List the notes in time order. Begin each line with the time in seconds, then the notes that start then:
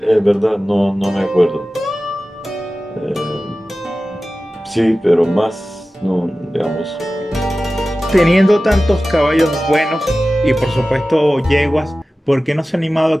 Already playing: C4 D#4 G4 A#4
0.33 G2
1.04 C4 D#4 G4 C5
1.74 D3 D5
2.44 C4 D4 F#4 D#5
3.15 A2 D5
3.70 C5
3.84 C4 D4 F#5
4.22 G4
4.54 G2
5.23 G3 A#3 D4
5.94 D3
6.63 D3 A#3 D4
7.00 F#3 A4
7.31 G1 G3 A#4
7.42 G3 A#4
7.50 G3 A#4
7.58 G3 A#4
7.64 G3 A#4
7.70 G3 A#4
7.78 G3 A#4
7.86 G3 A#4
8.02 A#3 D4 G4 A#4 D5
8.08 C4 D#5
8.17 A#3 D5
8.71 D2 D3 A#3 D#5
9.04 A#3 D5
9.39 A#3 D4 G4 A#4 D#5
9.46 A#3 D5
9.53 C4 D#5
9.73 A#3 D5
10.01 A#3 D5
10.07 A1 A3 C5
10.57 E3 A#4
10.76 E4 C#5
11.44 E2 E3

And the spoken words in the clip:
Es verdad, no, no me acuerdo. Eh, sí, pero más, no, digamos. Teniendo tantos caballos buenos y por supuesto yeguas, ¿por qué no se ha animado a